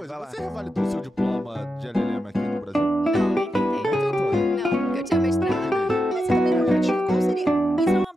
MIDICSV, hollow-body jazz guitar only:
0, 0, Header, 1, 2, 480
1, 0, Start_track
1, 0, Key_signature, 1, "minor"
1, 0, Tempo, 395257
1, 465, Time_signature, 3, 2, 24, 8
1, 9770, End_track
2, 0, Start_track
2, 0, Title_t, "Hollow-body jazz guitar"
2, 0, Program_c, 0, 26
2, 3340, Note_on_c, 0, 62, 64
2, 3721, Note_on_c, 0, 64, 57
2, 3722, Note_off_c, 0, 62, 0
2, 3826, Note_off_c, 0, 64, 0
2, 3826, Note_on_c, 0, 66, 65
2, 4084, Note_off_c, 0, 66, 0
2, 4090, Note_on_c, 0, 67, 67
2, 4152, Note_off_c, 0, 67, 0
2, 4313, Note_on_c, 0, 71, 81
2, 4665, Note_off_c, 0, 71, 0
2, 4670, Note_on_c, 0, 69, 70
2, 4772, Note_on_c, 0, 68, 81
2, 4794, Note_off_c, 0, 69, 0
2, 5011, Note_off_c, 0, 68, 0
2, 5016, Note_on_c, 0, 67, 57
2, 5267, Note_off_c, 0, 67, 0
2, 5267, Note_on_c, 0, 65, 73
2, 5632, Note_off_c, 0, 65, 0
2, 5647, Note_on_c, 0, 65, 69
2, 5755, Note_on_c, 0, 61, 64
2, 5757, Note_off_c, 0, 65, 0
2, 6083, Note_off_c, 0, 61, 0
2, 6216, Note_on_c, 0, 64, 83
2, 6581, Note_on_c, 0, 66, 62
2, 6588, Note_off_c, 0, 64, 0
2, 6697, Note_off_c, 0, 66, 0
2, 6697, Note_on_c, 0, 69, 73
2, 6940, Note_off_c, 0, 69, 0
2, 6945, Note_on_c, 0, 67, 68
2, 7160, Note_off_c, 0, 67, 0
2, 7165, Note_on_c, 0, 69, 73
2, 7421, Note_off_c, 0, 69, 0
2, 7421, Note_on_c, 0, 66, 72
2, 7654, Note_off_c, 0, 66, 0
2, 7669, Note_on_c, 0, 66, 78
2, 7913, Note_off_c, 0, 66, 0
2, 7914, Note_on_c, 0, 64, 66
2, 8146, Note_off_c, 0, 64, 0
2, 8151, Note_on_c, 0, 63, 60
2, 8363, Note_on_c, 0, 67, 75
2, 8394, Note_off_c, 0, 63, 0
2, 8612, Note_off_c, 0, 67, 0
2, 8612, Note_on_c, 0, 66, 74
2, 9071, Note_on_c, 0, 62, 77
2, 9110, Note_off_c, 0, 66, 0
2, 9443, Note_off_c, 0, 62, 0
2, 9448, Note_on_c, 0, 64, 66
2, 9558, Note_on_c, 0, 66, 76
2, 9575, Note_off_c, 0, 64, 0
2, 9770, Note_off_c, 0, 66, 0
2, 9770, End_track
0, 0, End_of_file